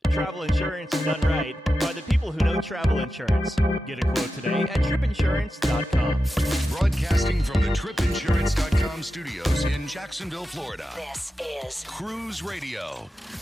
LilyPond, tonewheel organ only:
\new Staff \with { instrumentName = "Tonewheel organ" } { \time 4/4 \key c \minor \tempo 4 = 102 <ees d' c''>16 r8 <ees d' c''>16 r8 <ees d' c''>16 r16 <ees d' c''>16 r8 <ees d' c''>16 r4 | <f aes g'>16 r8 <f aes g'>16 r8 <f aes g'>16 r16 <f aes g'>16 r8 <f aes g'>16 r8 <f aes g'>16 r16 | <ees d' c''>16 r8 <ees d' c''>16 r8 <ees d' c''>16 r16 <ees d' c''>16 r8 <ees d' c''>16 r4 | <g f' bes'>16 r8 <g f' bes'>16 r8 <g f' bes'>16 r16 <g f' bes'>16 r8 <g f' bes'>16 r4 |
<ees d' c''>8 r2. r8 | }